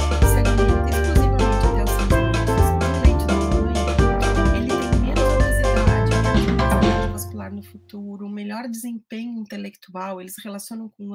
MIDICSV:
0, 0, Header, 1, 6, 480
1, 0, Start_track
1, 0, Key_signature, -1, "major"
1, 0, Tempo, 471328
1, 1189, Time_signature, 4, 2, 24, 8
1, 8612, End_track
2, 0, Start_track
2, 0, Title_t, "Flute"
2, 0, Program_c, 0, 73
2, 5269, Note_on_c, 0, 74, 101
2, 5309, Note_on_c, 0, 72, 110
2, 5319, Note_off_c, 0, 74, 0
2, 5500, Note_on_c, 0, 74, 115
2, 5515, Note_off_c, 0, 72, 0
2, 5737, Note_on_c, 0, 72, 105
2, 5752, Note_off_c, 0, 74, 0
2, 5971, Note_on_c, 0, 69, 94
2, 5986, Note_off_c, 0, 72, 0
2, 6340, Note_off_c, 0, 69, 0
2, 6347, Note_on_c, 0, 69, 80
2, 6455, Note_off_c, 0, 69, 0
2, 6466, Note_on_c, 0, 67, 76
2, 6913, Note_off_c, 0, 67, 0
2, 6960, Note_on_c, 0, 69, 80
2, 7177, Note_off_c, 0, 69, 0
2, 8612, End_track
3, 0, Start_track
3, 0, Title_t, "Cavaquinho"
3, 0, Program_c, 1, 24
3, 0, Note_on_c, 1, 65, 74
3, 2, Note_on_c, 1, 69, 73
3, 8, Note_on_c, 1, 74, 80
3, 142, Note_off_c, 1, 65, 0
3, 145, Note_off_c, 1, 69, 0
3, 149, Note_off_c, 1, 74, 0
3, 225, Note_on_c, 1, 67, 72
3, 228, Note_on_c, 1, 70, 70
3, 237, Note_on_c, 1, 74, 67
3, 377, Note_off_c, 1, 67, 0
3, 379, Note_off_c, 1, 70, 0
3, 381, Note_off_c, 1, 74, 0
3, 456, Note_on_c, 1, 67, 80
3, 464, Note_on_c, 1, 74, 89
3, 465, Note_on_c, 1, 70, 64
3, 540, Note_off_c, 1, 67, 0
3, 542, Note_off_c, 1, 70, 0
3, 543, Note_off_c, 1, 74, 0
3, 588, Note_on_c, 1, 67, 82
3, 594, Note_on_c, 1, 70, 71
3, 599, Note_on_c, 1, 74, 86
3, 807, Note_off_c, 1, 67, 0
3, 810, Note_off_c, 1, 70, 0
3, 812, Note_off_c, 1, 74, 0
3, 947, Note_on_c, 1, 67, 79
3, 951, Note_on_c, 1, 70, 72
3, 956, Note_on_c, 1, 74, 72
3, 1188, Note_off_c, 1, 67, 0
3, 1191, Note_off_c, 1, 70, 0
3, 1191, Note_off_c, 1, 74, 0
3, 1428, Note_on_c, 1, 65, 73
3, 1434, Note_on_c, 1, 72, 90
3, 1435, Note_on_c, 1, 67, 62
3, 1720, Note_off_c, 1, 65, 0
3, 1720, Note_off_c, 1, 67, 0
3, 1723, Note_off_c, 1, 72, 0
3, 1906, Note_on_c, 1, 65, 80
3, 1912, Note_on_c, 1, 67, 71
3, 1916, Note_on_c, 1, 72, 74
3, 2057, Note_off_c, 1, 65, 0
3, 2061, Note_off_c, 1, 67, 0
3, 2061, Note_off_c, 1, 72, 0
3, 2145, Note_on_c, 1, 64, 68
3, 2154, Note_on_c, 1, 69, 61
3, 2155, Note_on_c, 1, 72, 80
3, 2298, Note_off_c, 1, 64, 0
3, 2299, Note_off_c, 1, 69, 0
3, 2302, Note_off_c, 1, 72, 0
3, 2385, Note_on_c, 1, 64, 78
3, 2391, Note_on_c, 1, 69, 69
3, 2400, Note_on_c, 1, 72, 72
3, 2464, Note_off_c, 1, 64, 0
3, 2467, Note_off_c, 1, 69, 0
3, 2469, Note_off_c, 1, 72, 0
3, 2511, Note_on_c, 1, 64, 75
3, 2519, Note_on_c, 1, 69, 72
3, 2525, Note_on_c, 1, 72, 91
3, 2728, Note_off_c, 1, 64, 0
3, 2732, Note_off_c, 1, 69, 0
3, 2735, Note_off_c, 1, 72, 0
3, 2859, Note_on_c, 1, 64, 81
3, 2869, Note_on_c, 1, 69, 66
3, 2872, Note_on_c, 1, 72, 90
3, 3106, Note_off_c, 1, 64, 0
3, 3107, Note_off_c, 1, 69, 0
3, 3110, Note_off_c, 1, 72, 0
3, 3345, Note_on_c, 1, 65, 71
3, 3348, Note_on_c, 1, 69, 63
3, 3351, Note_on_c, 1, 74, 87
3, 3637, Note_off_c, 1, 69, 0
3, 3639, Note_off_c, 1, 65, 0
3, 3641, Note_off_c, 1, 74, 0
3, 3821, Note_on_c, 1, 65, 74
3, 3831, Note_on_c, 1, 69, 74
3, 3837, Note_on_c, 1, 74, 88
3, 3975, Note_off_c, 1, 65, 0
3, 3979, Note_off_c, 1, 69, 0
3, 3982, Note_off_c, 1, 74, 0
3, 4055, Note_on_c, 1, 67, 71
3, 4062, Note_on_c, 1, 70, 59
3, 4066, Note_on_c, 1, 74, 80
3, 4212, Note_off_c, 1, 67, 0
3, 4214, Note_off_c, 1, 70, 0
3, 4217, Note_off_c, 1, 74, 0
3, 4300, Note_on_c, 1, 67, 77
3, 4307, Note_on_c, 1, 74, 89
3, 4310, Note_on_c, 1, 70, 70
3, 4382, Note_off_c, 1, 67, 0
3, 4383, Note_off_c, 1, 70, 0
3, 4384, Note_off_c, 1, 74, 0
3, 4432, Note_on_c, 1, 67, 81
3, 4436, Note_on_c, 1, 70, 73
3, 4444, Note_on_c, 1, 74, 91
3, 4648, Note_off_c, 1, 67, 0
3, 4651, Note_off_c, 1, 70, 0
3, 4654, Note_off_c, 1, 74, 0
3, 4778, Note_on_c, 1, 67, 75
3, 4786, Note_on_c, 1, 70, 66
3, 4791, Note_on_c, 1, 74, 91
3, 5024, Note_off_c, 1, 67, 0
3, 5026, Note_off_c, 1, 70, 0
3, 5030, Note_off_c, 1, 74, 0
3, 5250, Note_on_c, 1, 65, 76
3, 5258, Note_on_c, 1, 67, 66
3, 5265, Note_on_c, 1, 72, 78
3, 5550, Note_off_c, 1, 65, 0
3, 5554, Note_off_c, 1, 67, 0
3, 5557, Note_off_c, 1, 72, 0
3, 5741, Note_on_c, 1, 65, 95
3, 5750, Note_on_c, 1, 67, 76
3, 5750, Note_on_c, 1, 72, 99
3, 5895, Note_off_c, 1, 65, 0
3, 5897, Note_off_c, 1, 67, 0
3, 5899, Note_off_c, 1, 72, 0
3, 5985, Note_on_c, 1, 64, 81
3, 5990, Note_on_c, 1, 69, 74
3, 5995, Note_on_c, 1, 72, 92
3, 6137, Note_off_c, 1, 64, 0
3, 6137, Note_off_c, 1, 69, 0
3, 6141, Note_off_c, 1, 72, 0
3, 6228, Note_on_c, 1, 64, 93
3, 6233, Note_on_c, 1, 69, 90
3, 6239, Note_on_c, 1, 72, 105
3, 6304, Note_off_c, 1, 64, 0
3, 6307, Note_off_c, 1, 69, 0
3, 6310, Note_off_c, 1, 72, 0
3, 6358, Note_on_c, 1, 64, 94
3, 6364, Note_on_c, 1, 69, 87
3, 6368, Note_on_c, 1, 72, 104
3, 6470, Note_off_c, 1, 64, 0
3, 6470, Note_off_c, 1, 69, 0
3, 6474, Note_off_c, 1, 72, 0
3, 6711, Note_on_c, 1, 64, 96
3, 6716, Note_on_c, 1, 67, 88
3, 6724, Note_on_c, 1, 72, 101
3, 6943, Note_off_c, 1, 72, 0
3, 6949, Note_off_c, 1, 64, 0
3, 6952, Note_off_c, 1, 67, 0
3, 6955, Note_on_c, 1, 65, 85
3, 6957, Note_on_c, 1, 72, 94
3, 6959, Note_on_c, 1, 69, 80
3, 7174, Note_off_c, 1, 72, 0
3, 7175, Note_off_c, 1, 65, 0
3, 7177, Note_off_c, 1, 69, 0
3, 8612, End_track
4, 0, Start_track
4, 0, Title_t, "Steel pan"
4, 0, Program_c, 2, 114
4, 0, Note_on_c, 2, 62, 74
4, 0, Note_on_c, 2, 69, 94
4, 200, Note_off_c, 2, 62, 0
4, 228, Note_on_c, 2, 70, 96
4, 238, Note_on_c, 2, 62, 80
4, 243, Note_off_c, 2, 69, 0
4, 575, Note_off_c, 2, 62, 0
4, 603, Note_on_c, 2, 67, 90
4, 607, Note_off_c, 2, 70, 0
4, 612, Note_on_c, 2, 58, 75
4, 709, Note_on_c, 2, 65, 97
4, 710, Note_off_c, 2, 58, 0
4, 716, Note_off_c, 2, 67, 0
4, 722, Note_on_c, 2, 58, 75
4, 1155, Note_off_c, 2, 65, 0
4, 1163, Note_off_c, 2, 58, 0
4, 1187, Note_on_c, 2, 67, 97
4, 1193, Note_on_c, 2, 60, 80
4, 1414, Note_off_c, 2, 60, 0
4, 1430, Note_on_c, 2, 69, 99
4, 1435, Note_off_c, 2, 67, 0
4, 1441, Note_on_c, 2, 60, 77
4, 1659, Note_off_c, 2, 60, 0
4, 1669, Note_on_c, 2, 70, 97
4, 1674, Note_on_c, 2, 65, 82
4, 1677, Note_off_c, 2, 69, 0
4, 2116, Note_off_c, 2, 70, 0
4, 2118, Note_off_c, 2, 65, 0
4, 2157, Note_on_c, 2, 72, 112
4, 2165, Note_on_c, 2, 64, 79
4, 2499, Note_off_c, 2, 64, 0
4, 2527, Note_on_c, 2, 69, 96
4, 2531, Note_off_c, 2, 72, 0
4, 2531, Note_on_c, 2, 60, 78
4, 2625, Note_off_c, 2, 60, 0
4, 2637, Note_on_c, 2, 60, 75
4, 2637, Note_on_c, 2, 67, 100
4, 2638, Note_off_c, 2, 69, 0
4, 3080, Note_off_c, 2, 60, 0
4, 3118, Note_on_c, 2, 62, 87
4, 3123, Note_on_c, 2, 65, 72
4, 3127, Note_off_c, 2, 67, 0
4, 3340, Note_off_c, 2, 65, 0
4, 3360, Note_on_c, 2, 64, 90
4, 3361, Note_off_c, 2, 62, 0
4, 3364, Note_on_c, 2, 55, 74
4, 3580, Note_off_c, 2, 55, 0
4, 3602, Note_off_c, 2, 64, 0
4, 3608, Note_on_c, 2, 57, 71
4, 3608, Note_on_c, 2, 65, 90
4, 4045, Note_off_c, 2, 57, 0
4, 4091, Note_on_c, 2, 67, 96
4, 4092, Note_on_c, 2, 58, 77
4, 4093, Note_off_c, 2, 65, 0
4, 4422, Note_off_c, 2, 58, 0
4, 4451, Note_on_c, 2, 55, 72
4, 4452, Note_on_c, 2, 64, 89
4, 4458, Note_off_c, 2, 67, 0
4, 4772, Note_off_c, 2, 55, 0
4, 4807, Note_off_c, 2, 64, 0
4, 4809, Note_on_c, 2, 60, 63
4, 4815, Note_on_c, 2, 65, 84
4, 6437, Note_off_c, 2, 60, 0
4, 6440, Note_off_c, 2, 65, 0
4, 6948, Note_on_c, 2, 65, 81
4, 7171, Note_off_c, 2, 65, 0
4, 8612, End_track
5, 0, Start_track
5, 0, Title_t, "Upright bass"
5, 0, Program_c, 3, 32
5, 0, Note_on_c, 3, 38, 100
5, 185, Note_off_c, 3, 38, 0
5, 220, Note_on_c, 3, 31, 101
5, 664, Note_off_c, 3, 31, 0
5, 698, Note_on_c, 3, 38, 100
5, 1143, Note_off_c, 3, 38, 0
5, 1179, Note_on_c, 3, 31, 98
5, 2103, Note_off_c, 3, 31, 0
5, 2141, Note_on_c, 3, 33, 103
5, 2585, Note_off_c, 3, 33, 0
5, 2625, Note_on_c, 3, 40, 101
5, 3066, Note_off_c, 3, 40, 0
5, 3098, Note_on_c, 3, 38, 104
5, 4022, Note_off_c, 3, 38, 0
5, 4060, Note_on_c, 3, 31, 105
5, 4504, Note_off_c, 3, 31, 0
5, 4536, Note_on_c, 3, 38, 102
5, 4981, Note_off_c, 3, 38, 0
5, 5017, Note_on_c, 3, 31, 100
5, 5941, Note_off_c, 3, 31, 0
5, 5977, Note_on_c, 3, 33, 106
5, 6422, Note_off_c, 3, 33, 0
5, 6460, Note_on_c, 3, 36, 98
5, 6903, Note_off_c, 3, 36, 0
5, 6954, Note_on_c, 3, 29, 95
5, 7174, Note_off_c, 3, 29, 0
5, 8612, End_track
6, 0, Start_track
6, 0, Title_t, "Drums"
6, 112, Note_on_c, 9, 37, 89
6, 112, Note_on_c, 9, 42, 73
6, 214, Note_off_c, 9, 37, 0
6, 214, Note_off_c, 9, 42, 0
6, 221, Note_on_c, 9, 42, 65
6, 223, Note_on_c, 9, 36, 116
6, 323, Note_off_c, 9, 42, 0
6, 325, Note_off_c, 9, 36, 0
6, 458, Note_on_c, 9, 37, 96
6, 458, Note_on_c, 9, 42, 99
6, 560, Note_off_c, 9, 37, 0
6, 560, Note_off_c, 9, 42, 0
6, 584, Note_on_c, 9, 42, 72
6, 686, Note_off_c, 9, 42, 0
6, 695, Note_on_c, 9, 42, 61
6, 700, Note_on_c, 9, 36, 85
6, 797, Note_off_c, 9, 42, 0
6, 802, Note_off_c, 9, 36, 0
6, 932, Note_on_c, 9, 42, 83
6, 1034, Note_off_c, 9, 42, 0
6, 1058, Note_on_c, 9, 42, 69
6, 1159, Note_off_c, 9, 42, 0
6, 1171, Note_on_c, 9, 42, 60
6, 1180, Note_on_c, 9, 36, 122
6, 1273, Note_off_c, 9, 42, 0
6, 1281, Note_off_c, 9, 36, 0
6, 1415, Note_on_c, 9, 37, 99
6, 1415, Note_on_c, 9, 42, 84
6, 1517, Note_off_c, 9, 37, 0
6, 1517, Note_off_c, 9, 42, 0
6, 1548, Note_on_c, 9, 42, 65
6, 1650, Note_off_c, 9, 42, 0
6, 1661, Note_on_c, 9, 42, 61
6, 1663, Note_on_c, 9, 36, 82
6, 1763, Note_off_c, 9, 42, 0
6, 1764, Note_off_c, 9, 36, 0
6, 1898, Note_on_c, 9, 42, 83
6, 2000, Note_off_c, 9, 42, 0
6, 2024, Note_on_c, 9, 37, 80
6, 2024, Note_on_c, 9, 42, 64
6, 2126, Note_off_c, 9, 37, 0
6, 2126, Note_off_c, 9, 42, 0
6, 2137, Note_on_c, 9, 42, 61
6, 2143, Note_on_c, 9, 36, 114
6, 2239, Note_off_c, 9, 42, 0
6, 2245, Note_off_c, 9, 36, 0
6, 2379, Note_on_c, 9, 37, 99
6, 2379, Note_on_c, 9, 42, 85
6, 2481, Note_off_c, 9, 37, 0
6, 2481, Note_off_c, 9, 42, 0
6, 2512, Note_on_c, 9, 42, 66
6, 2614, Note_off_c, 9, 42, 0
6, 2623, Note_on_c, 9, 36, 85
6, 2624, Note_on_c, 9, 42, 62
6, 2725, Note_off_c, 9, 36, 0
6, 2725, Note_off_c, 9, 42, 0
6, 2859, Note_on_c, 9, 37, 82
6, 2859, Note_on_c, 9, 42, 89
6, 2961, Note_off_c, 9, 37, 0
6, 2961, Note_off_c, 9, 42, 0
6, 2990, Note_on_c, 9, 42, 62
6, 3092, Note_off_c, 9, 42, 0
6, 3102, Note_on_c, 9, 36, 116
6, 3102, Note_on_c, 9, 42, 69
6, 3204, Note_off_c, 9, 36, 0
6, 3204, Note_off_c, 9, 42, 0
6, 3346, Note_on_c, 9, 37, 99
6, 3346, Note_on_c, 9, 42, 87
6, 3447, Note_off_c, 9, 37, 0
6, 3447, Note_off_c, 9, 42, 0
6, 3469, Note_on_c, 9, 42, 67
6, 3571, Note_off_c, 9, 42, 0
6, 3579, Note_on_c, 9, 42, 63
6, 3580, Note_on_c, 9, 36, 79
6, 3681, Note_off_c, 9, 36, 0
6, 3681, Note_off_c, 9, 42, 0
6, 3817, Note_on_c, 9, 42, 98
6, 3919, Note_off_c, 9, 42, 0
6, 3945, Note_on_c, 9, 37, 84
6, 3945, Note_on_c, 9, 42, 70
6, 4047, Note_off_c, 9, 37, 0
6, 4047, Note_off_c, 9, 42, 0
6, 4059, Note_on_c, 9, 36, 115
6, 4061, Note_on_c, 9, 42, 68
6, 4161, Note_off_c, 9, 36, 0
6, 4163, Note_off_c, 9, 42, 0
6, 4299, Note_on_c, 9, 37, 95
6, 4299, Note_on_c, 9, 42, 97
6, 4401, Note_off_c, 9, 37, 0
6, 4401, Note_off_c, 9, 42, 0
6, 4425, Note_on_c, 9, 42, 70
6, 4526, Note_off_c, 9, 42, 0
6, 4533, Note_on_c, 9, 42, 68
6, 4537, Note_on_c, 9, 36, 89
6, 4635, Note_off_c, 9, 42, 0
6, 4639, Note_off_c, 9, 36, 0
6, 4777, Note_on_c, 9, 42, 88
6, 4879, Note_off_c, 9, 42, 0
6, 4903, Note_on_c, 9, 42, 68
6, 5005, Note_off_c, 9, 42, 0
6, 5014, Note_on_c, 9, 42, 62
6, 5016, Note_on_c, 9, 36, 106
6, 5116, Note_off_c, 9, 42, 0
6, 5118, Note_off_c, 9, 36, 0
6, 5256, Note_on_c, 9, 37, 87
6, 5256, Note_on_c, 9, 42, 94
6, 5357, Note_off_c, 9, 37, 0
6, 5357, Note_off_c, 9, 42, 0
6, 5389, Note_on_c, 9, 42, 68
6, 5491, Note_off_c, 9, 42, 0
6, 5498, Note_on_c, 9, 36, 81
6, 5499, Note_on_c, 9, 42, 61
6, 5600, Note_off_c, 9, 36, 0
6, 5601, Note_off_c, 9, 42, 0
6, 5739, Note_on_c, 9, 42, 82
6, 5841, Note_off_c, 9, 42, 0
6, 5868, Note_on_c, 9, 37, 86
6, 5868, Note_on_c, 9, 42, 61
6, 5970, Note_off_c, 9, 37, 0
6, 5970, Note_off_c, 9, 42, 0
6, 5979, Note_on_c, 9, 36, 111
6, 5980, Note_on_c, 9, 42, 59
6, 6081, Note_off_c, 9, 36, 0
6, 6082, Note_off_c, 9, 42, 0
6, 6222, Note_on_c, 9, 37, 91
6, 6222, Note_on_c, 9, 42, 88
6, 6324, Note_off_c, 9, 37, 0
6, 6324, Note_off_c, 9, 42, 0
6, 6350, Note_on_c, 9, 42, 64
6, 6452, Note_off_c, 9, 42, 0
6, 6461, Note_on_c, 9, 36, 82
6, 6464, Note_on_c, 9, 38, 67
6, 6563, Note_off_c, 9, 36, 0
6, 6566, Note_off_c, 9, 38, 0
6, 6596, Note_on_c, 9, 48, 72
6, 6698, Note_off_c, 9, 48, 0
6, 6708, Note_on_c, 9, 45, 99
6, 6810, Note_off_c, 9, 45, 0
6, 6834, Note_on_c, 9, 43, 98
6, 6936, Note_off_c, 9, 43, 0
6, 6949, Note_on_c, 9, 38, 102
6, 7050, Note_off_c, 9, 38, 0
6, 8612, End_track
0, 0, End_of_file